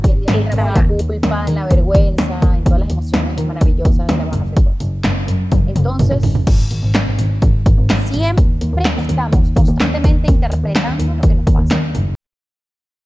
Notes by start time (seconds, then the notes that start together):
0.04 G#1, kick, closed hi-hat
0.28 G#1, snare, closed hi-hat
0.52 G#1, closed hi-hat
0.76 D#2, kick, closed hi-hat
0.99 D#2, closed hi-hat
1.23 D#2, snare, closed hi-hat
1.47 D#3, closed hi-hat
1.71 D#2, kick, closed hi-hat
1.95 D#2, kick, closed hi-hat
2.18 D#2, snare, closed hi-hat
2.42 D#2, kick, closed hi-hat
2.66 D#2, kick, closed hi-hat
2.90 D#2, closed hi-hat
3.14 D#2, snare, closed hi-hat
3.38 D#3, closed hi-hat
3.61 D#2, kick, closed hi-hat
3.85 D#2, kick, closed hi-hat
4.09 D#2, snare, closed hi-hat
4.33 F#1, closed hi-hat
4.57 kick, closed hi-hat
4.80 F#1, closed hi-hat
5.04 F#1, snare, clap, closed hi-hat
5.28 F#2, closed hi-hat
5.52 F#1, kick, closed hi-hat, high tom
5.76 F#1, closed hi-hat, mid tom
5.99 F#1, closed hi-hat, mid tom
6.11 mid tom
6.23 F#1, floor tom, open hi-hat
6.35 floor tom
6.47 G#1, kick, closed hi-hat, crash
6.71 G#1, closed hi-hat
6.83 G#1
6.95 snare, clap, closed hi-hat
7.07 G#1
7.19 G#1, closed hi-hat
7.42 G#1, kick, closed hi-hat
7.66 G#1, kick, closed hi-hat
7.78 G#1
7.90 G#1, snare, clap, closed hi-hat
8.14 G#1, closed hi-hat
8.38 D#2, kick, closed hi-hat
8.61 D#2, closed hi-hat
8.73 D#2
8.85 snare, clap, closed hi-hat
8.97 D#2
9.09 D#2, closed hi-hat
9.33 D#2, kick, closed hi-hat
9.56 D#2, kick, closed hi-hat
9.68 D#2
9.80 D#2, snare, clap, closed hi-hat
10.04 D#2, kick, closed hi-hat
10.28 D#2, kick, closed hi-hat
10.52 D#2, closed hi-hat
10.64 D#2
10.75 snare, clap, closed hi-hat
10.88 D#2
10.99 D#2, closed hi-hat
11.23 D#2, kick, closed hi-hat
11.47 D#2, kick, closed hi-hat
11.59 D#2
11.71 D#2, snare, clap, closed hi-hat
11.95 F#1, closed hi-hat